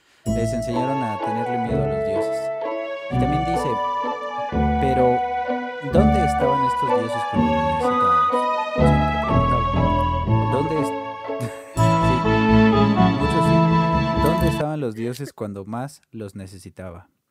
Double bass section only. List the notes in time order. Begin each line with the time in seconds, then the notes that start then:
0.26 A1
1.70 C#2
3.12 B1
4.53 D2
5.94 D2
7.37 D#2
8.81 D2
9.30 E1
9.79 E1
10.28 A1
11.77 A1
12.02 A1
12.26 A1
12.50 A1
12.73 A1
12.98 A1
13.22 C#2
13.45 C#2
13.69 C#2
13.93 C#2
14.17 C#2
14.40 C#2